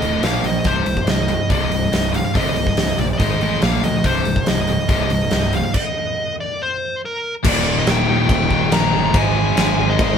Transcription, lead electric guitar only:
0.00 0.24 D#5 medium
0.24 0.45 F5 medium
0.46 0.67 D#5 medium
0.67 1.10 C5 medium
1.10 1.48 D#5 medium
1.52 2.11 D#5 medium
2.16 2.36 F5 medium
2.37 3.00 D#5 medium
3.01 3.06 D5 medium
3.13 3.18 D5 medium
3.18 3.63 D#5 medium
3.63 3.84 F5 medium
3.85 4.06 D#5 medium
4.06 4.49 C5 medium
4.48 4.87 D#5 medium
4.90 5.54 D#5 medium
5.55 5.74 F5 medium
5.75 6.34 D#5 medium
6.40 6.61 D5 medium
6.62 7.00 C5 medium
7.05 7.33 A#4 medium
7.49 7.79 D5 loud
7.79 7.89 D#5 loud
7.89 8.31 G5 medium
8.33 8.75 G5 medium
8.73 9.04 A#5 loud
9.06 9.16 A#5 medium
9.17 9.45 G#5 loud
9.47 9.90 G#5 loud
9.90 10.17 D#5 medium

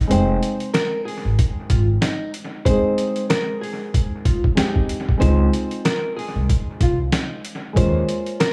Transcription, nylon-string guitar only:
0.11 0.70 C5 loud
0.74 1.03 A#4 medium
1.05 1.34 G#4 medium
1.70 1.87 F4 medium
2.01 2.30 D#4 medium
2.65 3.25 C5 loud
3.30 3.58 A#4 medium
3.61 3.90 G#4 medium
4.25 4.42 F4 medium
4.57 4.86 D#4 medium
5.20 5.80 C5 loud
5.85 6.14 A#4 medium
6.16 6.45 G#4 medium
6.82 6.98 F4 medium
7.12 7.41 D#4 medium
7.77 8.37 C5 loud
8.40 8.53 A#4 medium

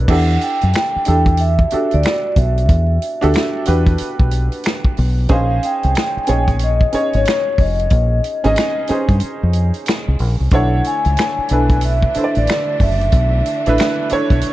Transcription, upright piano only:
0.00 0.08 D4 medium
0.00 0.09 E4 medium
0.00 0.10 A4 medium
0.00 0.10 A#4 medium
0.00 0.10 D5 medium
0.08 0.86 D4 loud
0.08 0.86 E4 medium
0.08 0.86 G4 medium
0.08 0.87 A4 loud
1.06 1.60 D4 medium
1.06 1.60 E4 medium
1.06 1.61 G4 medium
1.06 1.61 A4 medium
1.72 2.72 D4 medium
1.72 2.72 F#4 medium
1.72 2.73 G4 medium
1.72 2.73 A4 medium
3.21 3.58 D4 loud
3.21 3.58 F#4 medium
3.21 3.59 G4 medium
3.21 3.59 A4 loud
3.66 4.67 D4 medium
3.66 4.67 F#4 medium
3.66 4.68 G4 medium
3.66 4.68 B4 medium
5.29 6.07 C#4 medium
5.29 6.07 D#4 medium
5.29 6.08 G#4 medium
5.29 6.08 C5 loud
6.27 6.81 C#4 medium
6.27 6.82 D#4 medium
6.27 6.82 G#4 medium
6.27 6.82 C#5 medium
6.93 7.93 C#4 medium
6.93 7.94 D#4 medium
6.93 7.94 G#4 medium
6.93 7.94 C#5 medium
8.44 8.80 C#4 loud
8.44 8.80 D#4 medium
8.44 8.81 G#4 medium
8.44 8.81 D#5 loud
8.89 9.89 C#4 medium
8.89 9.90 D#4 medium
8.89 9.90 G#4 medium
8.89 9.90 C5 medium
10.53 11.30 D4 loud
10.53 11.30 E4 medium
10.53 11.30 A4 medium
10.53 11.30 C#5 loud
11.51 12.04 D4 medium
11.51 12.04 E4 medium
11.51 12.05 A4 medium
11.51 12.05 B4 medium
12.15 13.16 D4 medium
12.15 13.16 E4 medium
12.15 13.16 A4 medium
12.15 12.24 C5 medium
12.24 13.20 D5 medium
13.67 14.02 D4 loud
13.67 14.03 E4 loud
13.67 14.03 A4 medium
13.67 14.04 B4 loud
14.11 14.53 D4 medium
14.11 14.53 E4 medium
14.11 14.53 A4 medium
14.11 14.53 C#5 loud

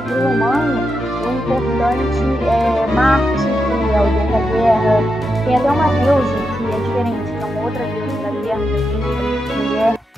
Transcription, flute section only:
0.05 0.51 G6 loud
0.51 0.87 F6 medium
0.88 1.00 E6 medium
0.99 1.34 D6 medium
1.36 1.41 C6 medium
1.46 1.80 A#5 loud
1.83 1.88 C6 medium
1.93 2.39 D6 medium
2.64 2.69 C6 loud
2.77 2.82 D6 medium
2.87 3.33 D#6 loud
3.35 3.69 C#6 loud
3.71 3.75 B5 loud
3.81 4.16 A5 loud
4.17 4.22 G#5 medium
4.28 4.62 F#5 loud
4.65 4.69 G#5 medium
4.75 5.21 A5 loud
5.45 5.56 B5 loud
5.58 5.69 C#6 medium
5.69 6.15 D6 loud
6.16 6.52 C#6 loud
6.52 6.58 B5 medium
6.63 7.10 A#5 medium
7.11 8.28 G#5 medium
9.02 9.11 C#6 medium
9.50 9.58 C#6 medium

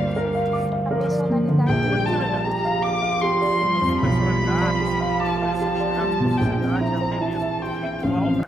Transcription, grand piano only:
0.00 1.64 D2 medium
0.00 1.30 A#3 medium
0.00 1.69 F4 medium
0.00 0.27 D5 medium
0.16 0.45 A#4 medium
0.35 0.64 F5 medium
0.53 0.82 D6 medium
0.72 1.01 F5 medium
0.91 1.20 A#4 medium
1.11 1.40 D5 medium
1.30 1.60 A#3 medium
1.48 1.67 D3 medium
1.68 3.97 A#1 medium
1.88 2.19 G3 medium
2.08 2.39 F4 medium
2.29 2.58 D5 medium
2.46 2.76 G4 medium
2.65 2.95 F5 medium
2.84 3.14 D6 medium
3.02 3.33 F5 medium
3.23 3.53 G4 medium
3.41 3.73 D5 medium
3.62 3.93 G3 medium
3.81 4.01 F2 medium
4.02 6.35 B1 medium
4.22 4.53 G3 medium
4.42 4.73 F4 medium
4.61 4.92 D5 medium
4.80 5.12 G4 medium
5.01 5.32 F5 medium
5.21 5.52 D6 medium
5.42 5.73 F5 medium
5.61 5.92 G4 medium
5.80 6.11 D5 medium
6.01 6.31 G3 medium
6.20 6.39 B2 medium
6.41 8.00 A#1 medium
6.60 6.92 C4 medium
6.81 7.12 E4 medium
7.01 7.33 C5 medium
7.21 7.53 E4 medium
7.42 7.74 E5 medium
7.62 7.95 C6 medium
7.83 8.03 E5 soft
8.03 8.43 A1 medium
8.25 8.43 C4 soft

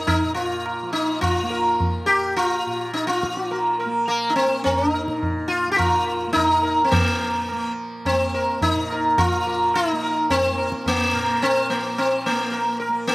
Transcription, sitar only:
0.07 0.34 D#4 medium
0.34 0.92 F4 medium
0.93 1.21 D#4 medium
1.21 2.11 F4 medium
1.50 1.78 A#4 soft
2.06 2.34 G4 medium
2.36 2.93 F4 medium
2.93 3.07 D#4 medium
3.07 3.89 F4 medium
3.51 3.78 A#4 soft
3.80 4.06 A#4 soft
4.08 4.30 A#3 medium
4.08 4.35 A#4 soft
4.29 4.35 D#4 medium
4.36 4.63 C4 medium
4.64 4.92 C4 medium
4.64 4.92 A#4 soft
4.92 5.53 D#4 medium
5.48 5.71 F4 medium
5.72 5.77 G4 medium
5.76 6.32 F4 medium
5.76 6.05 A#4 soft
6.33 6.84 D#4 medium
6.33 6.62 A#4 soft
6.63 6.90 A#4 soft
6.84 6.92 C4 soft
6.91 7.73 A#3 medium
7.20 7.47 A#4 soft
8.06 8.62 C4 medium
8.34 8.60 A#4 soft
8.62 9.18 D#4 medium
8.92 9.17 A#4 soft
9.18 9.75 F4 medium
9.47 9.73 A#4 soft
9.75 10.30 D#4 medium
10.03 10.29 A#4 soft
10.30 10.88 C4 medium
10.88 11.45 A#3 medium
11.14 11.41 A#4 soft
11.42 11.71 C4 medium
11.70 11.99 A#3 medium
11.98 12.27 C4 medium
12.26 12.78 A#3 medium
12.52 12.78 A#4 soft
12.80 13.07 A#4 soft
13.07 13.14 A#3 medium

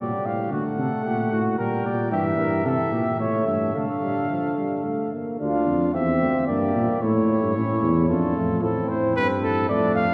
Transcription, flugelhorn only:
0.00 0.51 G4 medium
0.52 0.64 F#4 medium
0.79 1.04 A4 medium
1.05 1.31 G4 medium
1.32 1.57 F#4 medium
1.58 1.85 A#4 medium
1.86 2.11 D5 medium
2.12 2.24 G4 medium
2.39 2.67 A#4 medium
2.65 2.93 A4 medium
2.92 3.19 G4 medium
3.20 3.46 C#5 medium
3.47 3.74 E5 medium
3.75 5.11 A4 medium
5.41 5.96 F4 medium
5.94 6.48 G4 medium
6.49 7.03 G4 medium
7.02 7.55 E4 medium
7.56 8.08 E4 medium
8.09 8.62 F4 medium
8.63 9.70 E4 medium
9.69 10.13 D4 medium

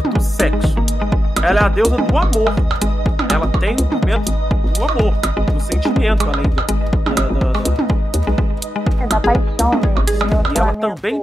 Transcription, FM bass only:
0.40 0.69 G#1 medium
0.77 1.30 G#1 medium
1.36 1.45 G#1 loud
1.50 1.57 G#1 loud
1.85 1.93 C#2 loud
2.23 2.59 G#1 loud
2.57 2.74 D#2 medium
2.82 3.24 G#1 medium
3.30 3.38 G#1 loud
3.43 3.50 G#1 loud
3.78 3.87 C#2 loud
4.27 4.56 G#1 medium
4.64 5.17 G#1 medium
5.23 5.32 G#1 loud
5.37 5.44 G#1 loud
5.72 5.80 C#2 loud
6.09 6.46 G#1 medium
6.44 6.61 D#2 medium
6.69 7.11 G#1 medium
7.17 7.26 G#1 loud
7.30 7.37 G#1 loud
7.65 7.74 C#2 loud
8.14 8.22 D#2 medium
8.27 8.34 B1 medium
9.11 9.19 G#1 loud
9.24 9.31 G#1 loud
9.59 9.67 C#2 loud
9.97 10.33 G#1 medium
10.32 10.48 D#2 medium
10.56 10.74 G#1 medium

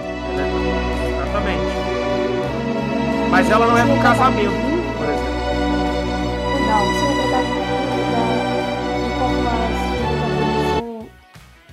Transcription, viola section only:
0.00 1.21 F#3 soft
0.00 1.21 D4 soft
1.24 1.85 F#3 soft
1.24 2.45 D4 soft
1.86 2.47 G3 soft
2.46 4.14 A#3 soft
2.46 4.98 C#4 soft
4.14 4.97 G#3 soft
4.98 6.32 F#3 soft
4.98 6.32 D4 soft
6.35 8.78 F#3 soft
6.35 8.78 D4 soft
8.81 9.99 F#3 soft
8.81 10.00 D4 soft
10.01 10.81 F#3 soft
10.01 10.81 D4 soft

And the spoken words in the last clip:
Ela é... Exatamente. Mas Do ela não é do casamento, por exemplo. O jeito Não. que se é retratado no filme da, de como as filhas de Afrodite são